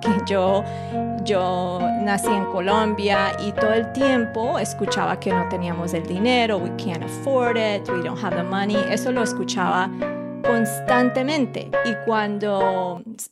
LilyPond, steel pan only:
\new Staff \with { instrumentName = "Steel pan" } { \time 6/8 \key fis \major \tempo 4. = 46 ais'2~ ais'8 ais'8 | ais'8 dis''8 cis''8 cis''4 b'8 | ais'2~ ais'8 b'8 | b'8 d''8 cis''8 b'4 d''8 |
cis''8 dis''4 cis''4 ais'8 | }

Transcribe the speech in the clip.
Que yo yo nací en Colombia y todo el tiempo escuchaba que no teníamos el dinero, we can't afford it, we don't have the money. Eso lo escuchaba constantemente. Y cuando,